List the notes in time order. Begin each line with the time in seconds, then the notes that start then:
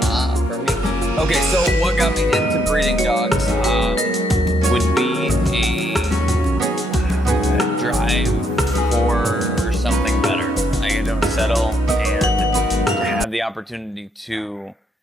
Already playing: F#3 A#3 C#4 F4 A#4
0.02 C#2 C#5, kick, mid tom, open hi-hat, high conga, cabasa
0.19 cabasa
0.35 F4, reverse cymbal, cabasa
0.53 cabasa
0.68 F#1 A#4, kick, cross-stick, mid tom, open hi-hat, low conga, cabasa
0.83 A#3 C#4 F4 A#4, high conga, cabasa
1.01 F4, cabasa
1.18 F#1, kick, cabasa
1.32 A#3 C#4 F4 G#4 C#5, open hi-hat, cabasa
1.51 cabasa
1.67 G#1 F#3 G#3 B3 D#4 F#4 B4, kick, open hi-hat, muted conga, cabasa
1.84 high conga, cabasa
1.98 B3 D#4 F#4 B4, open hi-hat, cabasa
2.02 B4
2.16 G#1, open hi-hat, cabasa
2.32 F#4 D#5, cross-stick, mid tom, open hi-hat, cabasa
2.50 cabasa
2.65 D#1 D#5, high conga, cabasa
2.82 open hi-hat, cabasa
2.98 F#4 C#5, open hi-hat, cabasa
3.16 cabasa
3.32 G#1 B4, kick, cross-stick, mid tom, open hi-hat, low conga, cabasa
3.40 open hi-hat
3.46 B3 D#4 F#4, open hi-hat, high conga, cabasa
3.50 G#4
3.64 F#4 B4, open hi-hat, cabasa
3.81 D#1, cabasa
3.97 A#4 D#5, cabasa
4.14 open hi-hat, cabasa
4.30 D#2 D#3 A#3 C#4 F#4, kick, mid tom, open hi-hat, muted conga, cabasa
4.47 high conga, cabasa
4.61 C#4 F4 F#4 C#5, open hi-hat, cabasa
4.66 C#5
4.80 D#2, open hi-hat, cabasa
4.96 F#4, cross-stick, open hi-hat, cabasa
5.14 cabasa
5.29 A#1 D#5, mid tom, high conga, cabasa
5.45 kick, open hi-hat, low conga, cabasa
5.62 F#4, open hi-hat, cabasa
5.78 muted conga, cabasa
5.95 D#2 C#5, kick, cross-stick, open hi-hat, cabasa
6.04 open hi-hat
6.11 C#4 F4 F#4 C#5, open hi-hat, high conga, cabasa
6.28 F#4, mid tom, open hi-hat, cabasa
6.44 A#1, muted conga, cabasa
6.60 C#3 G#3 B3 D#4 F#4 G#4 C#5, cabasa
6.78 open hi-hat, cabasa
6.93 C#2 F#4, kick, open hi-hat, muted conga, cabasa
7.10 high conga, cabasa
7.25 B3 D#4 F#4 G#4 B4, mid tom, open hi-hat, cabasa
7.43 C#2, open hi-hat, cabasa
7.60 F#4, cross-stick, open hi-hat, cabasa
7.77 cabasa
7.93 G#1 C#5, high conga, cabasa
8.09 open hi-hat, cabasa
8.25 F#4, mid tom, open hi-hat, cabasa
8.43 cabasa
8.58 C#2 B4, kick, cross-stick, open hi-hat, low conga, cabasa
8.67 open hi-hat
8.73 B3 D#4 F#4, open hi-hat, high conga, cabasa
8.77 G#4
8.91 F#4, open hi-hat, cabasa
9.08 G#1, cabasa
9.25 C#5, mid tom, cabasa
9.41 open hi-hat, cabasa
9.57 B1 D#4 F4, kick, open hi-hat, muted conga, cabasa
9.74 high conga, cabasa
9.89 C#4 D#4 F4 A#4, open hi-hat, cabasa
9.93 B4
10.07 B1, open hi-hat, cabasa
10.24 F4, cross-stick, mid tom, open hi-hat, cabasa
10.41 cabasa
10.56 F#1 B4, open hi-hat, high conga, cabasa
10.73 kick, open hi-hat, low conga, cabasa
10.90 F4, open hi-hat, cabasa
11.05 muted conga, cabasa
11.22 B1 C#4 D#4 F4 B4, kick, cross-stick, mid tom, open hi-hat, cabasa
11.31 open hi-hat
11.39 open hi-hat, high conga, cabasa
11.55 F4, open hi-hat, cabasa
11.72 B1, muted conga, cabasa
11.88 B3 D#4 F#4 A#4 D#5, kick, open hi-hat, cabasa
12.05 C#5, open hi-hat, cabasa
12.21 G#1 F#3 G#3 B3 F#4 F#5, kick, open hi-hat, muted conga, cabasa
12.39 high conga, cabasa
12.52 B3 D#4 F#4 B4, open hi-hat, cabasa
12.57 A#4
12.70 G#1, open hi-hat, cabasa
12.87 F#4 F5, cross-stick, mid tom, open hi-hat, cabasa
13.05 cabasa
13.20 D#1 D#5, high conga, cabasa